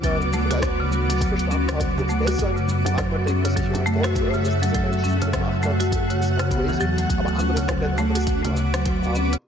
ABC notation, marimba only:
X:1
M:4/4
L:1/16
Q:"Swing 16ths" 1/4=102
K:F#m
V:1 name="Marimba" clef=bass
F, z A, F2 C, z F, F, z C C, F, z A, F | z C, z F, F, z C C, F, z A, F2 C, z F, | F, z C C, F, z A, F2 C, z C, B, E, F, A, | F, z C C, F, z A, F2 C, z F, F, z C C, |]